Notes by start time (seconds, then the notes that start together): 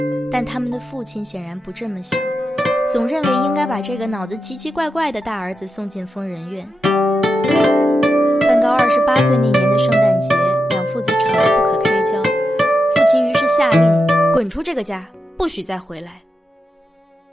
Already playing: D3 C5 D5
0.45 C#5
0.61 C5
0.78 C#5
0.94 C5
2.12 C5
2.58 D5
2.65 C5
3.23 G3 G4
6.84 G3 G4
7.23 A4
7.44 C4
7.48 D4 E4
7.55 G4
7.60 A4 C5
8.03 D5
8.41 E5
8.79 D5
9.16 C3 C5
9.54 D5
9.92 E5
10.30 D5
10.71 C5
11.08 A4
11.25 G5 A5
11.33 E5
11.38 C5 D5
11.43 G4 A4
11.85 A4
12.24 C5
12.59 D5
12.96 E5
13.34 D5
13.72 E3 E5
14.09 D5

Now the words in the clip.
但他们的父亲显然不这么想，总认为应该把这个脑子奇奇怪怪的大儿子送进疯人院。梵高二十八岁那年的圣诞节，两父子吵得不可开交，父亲于是下令滚出这个家，不许再回来。